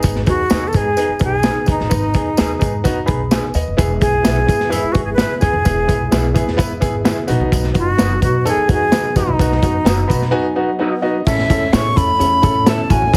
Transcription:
Already playing: B3 D#4 G#4
0.03 G#1, kick, closed hi-hat, tambourine
0.16 snare
0.26 D#2 B3 D#4 F#4 G#4, kick, closed hi-hat, tambourine
0.50 D#2 B3 D#4 G#4 B4 D#5, snare, closed hi-hat, tambourine
0.68 A4
0.73 G#2 B3 D#4 G#4, kick, closed hi-hat, tambourine
0.97 B3 D#4 G#4, closed hi-hat, tambourine
1.09 muted upright bass stroke
1.19 B1 B3 D#4 G#4, kick, closed hi-hat, tambourine
1.24 G#4
1.43 B3 D#4 G#4 B4 D#5, snare, closed hi-hat, tambourine
1.66 D#2 B3 D#4 G#4, kick, closed hi-hat, tambourine
1.71 D#4
1.80 A1, snare
1.89 G#1 B3 D#4 B4, kick, closed hi-hat, tambourine
2.14 D#2 B3 D#4 G#4, kick, closed hi-hat, tambourine
2.37 D#2 B3 D#4 G#4 B4 D#5, snare, closed hi-hat, tambourine
2.59 G#2 B3 D#4 G#4, kick, closed hi-hat, tambourine
2.84 B3 D#4 F#4, kick, closed hi-hat, tambourine
2.97 muted upright bass stroke
3.06 B1 B3 D#4 G#4 B5, kick, closed hi-hat, tambourine
3.31 D#4 G#4 B4 D#5 G#5, snare, closed hi-hat, tambourine
3.54 D#2 B4 D#5, closed hi-hat, tambourine
3.68 F1
3.77 E1 G#3 B3 E4 G#4, kick, closed hi-hat, tambourine, muted conga
4.00 B1 B3 E4 G#4, kick, closed hi-hat, tambourine, muted conga
4.23 B1 B3 E4 G#4 B4 E5, snare, closed hi-hat, tambourine, high conga
4.47 E2 B3 E4 G#4, kick, closed hi-hat, tambourine, muted conga
4.60 snare
4.69 B3 E4 G#4, closed hi-hat, tambourine, muted conga, low conga
4.83 muted upright bass stroke
4.92 G#1 B3 E4 F#4 G#4, kick, closed hi-hat, tambourine, low conga
5.04 G#4
5.13 B4
5.18 B3 E4 G#4 B4 E5, snare, closed hi-hat, tambourine, high conga
5.39 C#2 B3 E4 G#4, kick, closed hi-hat, tambourine
5.53 F1, high conga
5.65 E1 B3 E4 G#4, kick, closed hi-hat, tambourine, muted conga
5.87 B1 B3 E4 G#4, kick, closed hi-hat, tambourine, muted conga
6.11 B1 B3 E4 G#4 B4 E5, snare, closed hi-hat, tambourine, high conga
6.34 E2 B3 E4 G#4, kick, closed hi-hat, tambourine, muted conga
6.48 snare
6.57 B3 E4 B4, kick, closed hi-hat, tambourine, muted conga, low conga
6.69 muted upright bass stroke
6.80 G#1 B3 E4 G#4, kick, closed hi-hat, tambourine, low conga
7.04 B3 E4 G#4 B4 E5, snare, closed hi-hat, tambourine, high conga
7.27 B1 F#3 B3 D#4 F#4, closed hi-hat, tambourine
7.40 C2, high conga
7.52 B1, kick, closed hi-hat, tambourine, muted conga
7.63 snare
7.74 F#1 B3 D#4 F#4, kick, closed hi-hat, tambourine, muted conga
7.78 F#4
7.97 F#1 B3 D#4 F#4 B4 D#5, snare, closed hi-hat, tambourine, high conga
8.22 B2 B3 D#4 F#4, kick, closed hi-hat, tambourine
8.45 B3 D#4 G#4 A4, closed hi-hat, tambourine, muted conga, low conga
8.57 muted upright bass stroke
8.68 D#2 B3 D#4 F#4, kick, closed hi-hat, tambourine, low conga
8.73 G#4
8.92 B3 D#4 F#4 B4 D#5, snare, closed hi-hat, tambourine, high conga
9.16 F#2 B3 D#4 F#4, kick, closed hi-hat, tambourine
9.27 C2, high conga
9.39 B1 B3 D#4 F#4, kick, closed hi-hat, tambourine, muted conga
9.52 snare
9.62 B3 D#4 F#4, kick, closed hi-hat, tambourine, muted conga
9.84 F#1 B3 D#4 F#4 B4 D#5, snare, closed hi-hat, tambourine, high conga
10.08 B2 B3 D#4 F#4 B5, kick, closed hi-hat, tambourine, muted conga
10.22 snare
10.31 B3 D#4 F#4 G#5
10.55 B3 D#4 F#4 F#5
10.79 B3 D#4 F#4 B4 D#5 F#5
11.02 B3 D#4 F#4 D#5
11.26 A1 A3 C#4 E4 A4 E5, kick, crash, tambourine, muted conga
11.38 snare
11.50 C#2 C#4 E4 A4, kick, closed hi-hat, tambourine, muted conga
11.72 A2 C#4 E4 G#4 A4 C#5 E5 C#6, snare, closed hi-hat, tambourine, high conga
11.95 E2 C#4 E4 A4 B5, kick, closed hi-hat, tambourine, muted conga
12.19 E2 C#4 E4 A4, closed hi-hat, tambourine, muted conga
12.42 A2 C#4 E4 A4, kick, closed hi-hat, tambourine, low conga
12.66 C#4 E4 A4 C#5 E5 A5, snare, closed hi-hat, tambourine, high conga
12.90 A1 C#4 E4 F#4 G#5, kick, closed hi-hat, tambourine
13.02 high conga
13.12 G#3 C4 D#4 G#4, kick, closed hi-hat

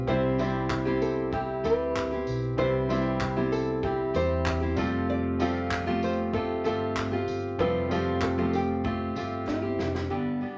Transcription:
0.07 C2 C3 G3 C4 E4 G4 C5, kick
0.38 C3 G3 C4 E4 G4 C5, tambourine
0.70 kick, clap
0.85 C3 G3 C4 E4 G4
1.02 A4, tambourine
1.32 G3 C4 E4 G4, kick
1.64 D2 G3 C4 E4 G4 B4, tambourine
1.96 kick, clap
2.11 C4 E4 G4
2.27 B1, tambourine
2.57 C2 C3 G3 C4 E4 G4 B4 C5, kick
2.88 C3 G3 C4 E4 G4 C5, tambourine
3.21 kick, clap
3.36 C3 G3 C4 E4 G4
3.52 A4, tambourine
3.83 G3 C4 E4 G4, kick
4.14 E2 G3 C4 E4 G4 C5, tambourine
4.46 kick, clap
4.60 C4 E4 G4
4.75 F1 F3 G3 A3 C4 F4 G4 A4, kick, tambourine
5.10 D5
5.38 F3 G3 A3 C4 F4 G4 A4, tambourine
5.71 kick, clap
5.86 F3 A3 C4 F4 G4
6.03 C5, tambourine
6.33 A3 C4 F4 G4 A4, kick
6.64 G1 A3 C4 F4 G4 A4, tambourine
6.96 kick, clap
7.12 C4 F4 G4
7.27 G1, tambourine
7.58 F1 F3 G3 A3 C4 F4 G4 A4 B4, kick
7.89 F3 G3 A3 C4 F4 A4, tambourine
7.93 G4
8.21 A4, kick, clap
8.38 F3 A3 C4 F4 G4
8.53 G4, tambourine
8.84 A3 C4 F4 G4, kick
9.15 G1 A3 C4 F4 G4, tambourine
9.48 E4, kick, snare
9.62 C4 G4
9.79 F1, snare
9.95 D4, snare
10.10 G2 D3 G3 B3 D4 G4
10.41 G3 B3 D4 G4

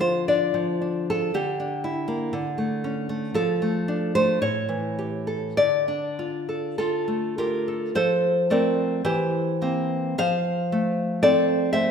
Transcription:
Already playing: D3 F3 D4
0.00 F4 C5
0.28 D4 D5
0.54 F3
0.82 D4
1.10 F4 A4
1.34 D3 G4
1.60 D4
1.84 E4
2.08 A#3
2.33 D3
2.58 A3
2.84 C#4
3.09 A3
3.34 F3 A4
3.62 A3
3.88 D4
4.15 A3 C5
4.42 A2 C#5
4.69 E3
4.99 G4
5.27 A4
5.57 D3 D5
5.88 D4
6.19 F4
6.49 A4
6.78 F4 A4
7.08 A3
7.38 F4 G4 A#4
7.68 A4
7.95 F3 A4 C5
8.50 A3 C4 A#4 D5
9.04 E3 G4 C5
9.62 A#3 C4
10.18 F3 C5 F5
10.72 A3
11.23 C4 A4 D5
11.73 A3 C5 E5

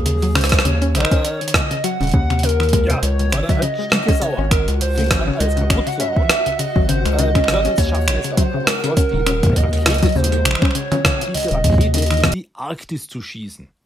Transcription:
Already playing: D#2
0.06 C#3 G#4, closed hi-hat
0.22 F#3, closed hi-hat
0.35 C#2 C#3 C5, finger snap, cross-stick, closed hi-hat
0.38 closed hi-hat
0.41 cross-stick, closed hi-hat
0.44 closed hi-hat
0.45 closed hi-hat
0.49 G#3, kick, cross-stick, closed hi-hat
0.52 closed hi-hat
0.59 cross-stick
0.65 D#2 C#3 C#5, closed hi-hat
0.82 C#4, closed hi-hat
0.95 A#1 C#3 C5, finger snap, closed hi-hat
1.00 finger snap
1.05 finger snap
1.11 C#4, kick, closed hi-hat
1.25 C#5, closed hi-hat
1.41 closed hi-hat
1.48 closed hi-hat
1.54 C#2 D#5, kick, cross-stick, mid tom
1.71 C#3, closed hi-hat
1.84 F#3 F#5, closed hi-hat
2.01 D#1 C#3, closed hi-hat
2.03 closed hi-hat
2.07 closed hi-hat
2.09 closed hi-hat
2.12 D#2 C#3, kick, closed hi-hat
2.30 C3, finger snap, closed hi-hat
2.39 closed hi-hat
2.43 C#3 A#4, closed hi-hat
2.49 closed hi-hat
2.60 D#3, finger snap, closed hi-hat
2.63 closed hi-hat
2.69 closed hi-hat
2.73 G#3, kick, closed hi-hat
2.90 C3 C5, closed hi-hat
3.03 C#2 F#4 C#5 F#5, closed hi-hat
3.19 C#2, closed hi-hat
3.32 G#1 C#3, finger snap, closed hi-hat
3.49 F#3 E5, kick, closed hi-hat
3.62 C#3 D#5, closed hi-hat
3.79 G#3
3.92 C#3, cross-stick
4.08 C#4, kick, closed hi-hat
4.22 C#3 C#5, closed hi-hat
4.38 G#1 C#4
4.51 A#4, finger snap, kick, closed hi-hat
4.68 C#2, closed hi-hat
4.81 C#2 C5, closed hi-hat
4.98 C#3, closed hi-hat
5.00 closed hi-hat
5.04 closed hi-hat
5.06 closed hi-hat
5.09 finger snap, cross-stick, closed hi-hat
5.11 G#1 F#3, kick, closed hi-hat
5.27 C#3 C#5
5.40 C#2 G#3 D#5, closed hi-hat
5.57 C#3, closed hi-hat
5.70 G#1 C#4, finger snap, kick, closed hi-hat
5.87 C#3 F#5, closed hi-hat
6.00 C#4 E5, closed hi-hat
6.08 D#5
6.15 E5, kick
6.30 cross-stick, closed hi-hat
6.46 C#2, closed hi-hat
6.59 C#3 D#5, closed hi-hat
6.76 G#1 F#3, kick
6.89 C#3 C5, closed hi-hat
7.06 C#2 G#3, finger snap, closed hi-hat
7.19 C#3 D#5, closed hi-hat
7.35 C#4, finger snap, kick, closed hi-hat
7.44 finger snap
7.48 G#1 C#3, cross-stick, closed hi-hat
7.54 finger snap
7.65 C#4, closed hi-hat
7.78 D#2 C#5, kick, closed hi-hat
7.95 closed hi-hat
8.08 A#1 C#2, finger snap, closed hi-hat
8.24 C#3, closed hi-hat
8.37 F#3 C5, kick, closed hi-hat
8.54 C#3
8.67 G#3 A#4, cross-stick, closed hi-hat
8.84 C#3, closed hi-hat
8.97 C#4, kick, closed hi-hat
9.13 D#1 C#3
9.27 C#4, finger snap, closed hi-hat
9.43 D#2, kick, closed hi-hat
9.46 kick
9.50 kick
9.53 D#5, kick, closed hi-hat
9.56 kick
9.60 kick
9.65 kick
9.69 kick
9.73 C#2, closed hi-hat
9.86 C#2 C#3, finger snap, cross-stick, closed hi-hat
9.90 closed hi-hat
9.94 closed hi-hat
9.98 closed hi-hat
10.03 F#3, kick, closed hi-hat
10.06 closed hi-hat
10.09 closed hi-hat
10.12 D#2 C#3 C5, closed hi-hat
10.24 closed hi-hat
10.32 G#3, closed hi-hat
10.45 A#1 C#3, finger snap, closed hi-hat
10.51 finger snap
10.55 finger snap
10.62 C#4, finger snap, kick
10.65 finger snap
10.71 finger snap
10.75 C#3 C#5, closed hi-hat
10.92 C#4, closed hi-hat, mid tom
11.05 kick, cross-stick, closed hi-hat, mid tom
11.21 closed hi-hat
11.34 C#2 D#5, closed hi-hat
11.37 closed hi-hat
11.40 closed hi-hat
11.43 closed hi-hat
11.44 closed hi-hat
11.48 D#1, closed hi-hat
11.51 C#3, closed hi-hat
11.64 D#2 C#3, kick, closed hi-hat
11.67 kick
11.70 kick
11.72 kick
11.74 kick
11.78 C3, kick, closed hi-hat
11.94 C#3 D#5, closed hi-hat
11.98 closed hi-hat
12.02 closed hi-hat
12.06 closed hi-hat
12.10 D#3, finger snap, closed hi-hat
12.14 closed hi-hat
12.17 closed hi-hat
12.20 C3, kick, cross-stick, closed hi-hat
12.24 closed hi-hat

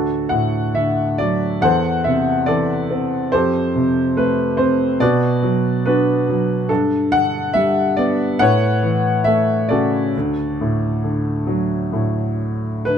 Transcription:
Already playing: D2 D4 F#4 A4
0.29 A2 F#5
0.75 D3 E5
1.18 F#3 D5
1.61 E2 A4 C5 F#5
2.04 C3 E5
2.46 E3 A4 D5
2.91 C4
3.32 F2 G4 A4 C5
3.75 C3
4.17 A3 B4
4.57 C4 C5
5.00 B2 F#4 B4 D5
5.43 F#3
5.86 B3 D4 F#4 B4
6.29 F#3
6.69 G2 D4 A4
7.12 D3 F#5
7.53 G3 E5
7.97 B3 D5
8.39 A2 B4 C#5 F#5
8.83 E3
9.24 A3 E5
9.69 C#3 F#4 A4 D5
10.17 D2
10.61 A2
11.04 D3
11.47 F#3
11.93 A2
12.85 D3 B4

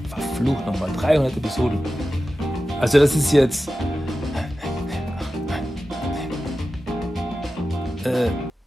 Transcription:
0.04 muted fingered electric bass stroke, kick, shekere
0.17 A#1 D#3 G#3 A#3 C4 D#4 F4 G4, muted clean electric guitar stroke, open hi-hat, high conga, low conga, shekere
0.31 F3, muted clean electric guitar stroke, kick, snare, closed hi-hat, shekere
0.45 A#1 D#3 G#3 C4 F4, closed hi-hat, low conga, shekere
0.59 G#3 C4 F4, high conga, shekere
0.73 muted clean electric guitar stroke, kick, snare, closed hi-hat, shekere
0.88 G#1 F3 A#3 D#4 F4, closed hi-hat, shekere
1.01 D#3 G#3 C4 F4, closed hi-hat, low conga, shekere
1.15 muted clean electric guitar stroke, kick, high conga, shekere
1.28 D2, muted clean electric guitar stroke, closed hi-hat, low conga, shekere
1.44 G#3 C4 F4, muted fingered electric bass stroke, snare, closed hi-hat, high conga, shekere
1.56 F1 C3 D#3 G#3 A#3 C4 D#4 F4 G4, kick, closed hi-hat, shekere
1.71 D#3, muted clean electric guitar stroke, shekere
1.85 D3, muted clean electric guitar stroke, snare, closed hi-hat, high conga, shekere
1.99 F1 C3, muted clean electric guitar stroke, kick, snare, closed hi-hat, high conga, shekere
2.12 D3, muted clean electric guitar stroke, closed hi-hat, high conga, shekere
2.27 kick, shekere
2.39 F1 D#3 A#3 C4 D#4 G4, muted clean electric guitar stroke, closed hi-hat, high conga, low conga, shekere
2.54 F3, muted clean electric guitar stroke, kick, closed hi-hat, shekere
2.69 F1 D#3 C4 F4, muted clean electric guitar stroke, closed hi-hat, low conga, shekere
2.82 G#3 C4 F4, high conga, shekere
2.95 muted clean electric guitar stroke, kick, snare, closed hi-hat, shekere
3.10 C2 D#3 A#3 D#4 G4, shekere
3.24 D#3 G#3 C4 F4, closed hi-hat, low conga, shekere
3.39 muted clean electric guitar stroke, kick, high conga, shekere
3.52 D2, muted clean electric guitar stroke, closed hi-hat, low conga, shekere
3.66 G#3 C4 F4, snare, high conga, shekere
3.79 F1 C3 D#3 A#3 C4 D#4 F4 G4, muted clean electric guitar stroke, kick, closed hi-hat, shekere
3.94 D#3, muted clean electric guitar stroke, shekere
4.08 D3, muted clean electric guitar stroke, snare, closed hi-hat, high conga, shekere
4.22 D#2 C3, muted clean electric guitar stroke, kick, snare, shekere
4.35 D3, muted clean electric guitar stroke, closed hi-hat, high conga, shekere
4.50 muted fingered electric bass stroke, kick, shekere
4.63 F1 D#3 G#3 A#3 D#4 F4 G4, muted clean electric guitar stroke, open hi-hat, high conga, low conga, shekere
4.77 F3, muted clean electric guitar stroke, kick, closed hi-hat, shekere
4.92 F1 D#3 G#3 C4, muted clean electric guitar stroke, closed hi-hat, low conga, shekere
5.06 G#3 C4, high conga, shekere
5.20 D2, muted clean electric guitar stroke, kick, snare, closed hi-hat, shekere
5.33 F3 A#3 D#4 G4, closed hi-hat, shekere
5.47 C2 D#3 G#3 C4 F4, snare, closed hi-hat, low conga, shekere
5.62 muted clean electric guitar stroke, kick, snare, high conga, shekere
5.75 A#1, muted clean electric guitar stroke, closed hi-hat, low conga, shekere
5.90 G#3 C4 F4, snare, closed hi-hat, high conga, shekere
6.02 A#1 C3 D#3 G#3 A#3 C4 D#4 F4 G4, kick, closed hi-hat, shekere
6.17 D#3, muted clean electric guitar stroke, shekere
6.30 D3, muted clean electric guitar stroke, snare, closed hi-hat, high conga, shekere
6.45 A#1 C3, muted clean electric guitar stroke, kick, snare, closed hi-hat, high conga, shekere
6.58 D3, muted clean electric guitar stroke, closed hi-hat, shekere
6.74 kick, shekere
6.87 A#1 D#3 G#3 A#3 C4 D#4 F4 G#4, closed hi-hat, high conga, low conga, shekere
7.02 F3, muted clean electric guitar stroke, kick, closed hi-hat, shekere
7.15 A#1 C4 F4, muted clean electric guitar stroke, closed hi-hat, low conga, shekere
7.30 G#3 C4 F4, high conga, shekere
7.43 muted clean electric guitar stroke, kick, snare, closed hi-hat, shekere
7.57 F2 F3 A#3 D#4 G4, shekere
7.70 D#3 C4 F4, closed hi-hat, shekere
7.84 muted clean electric guitar stroke, kick, snare, high conga, shekere
7.98 G2, muted clean electric guitar stroke, closed hi-hat, low conga, shekere
8.12 G#3 F4, muted clean electric guitar stroke, snare, shekere
8.25 A#1 C3 D#3 G#3 A#3 C4 D#4 F4 G4, kick, closed hi-hat, shekere
8.40 D#3, muted clean electric guitar stroke, shekere

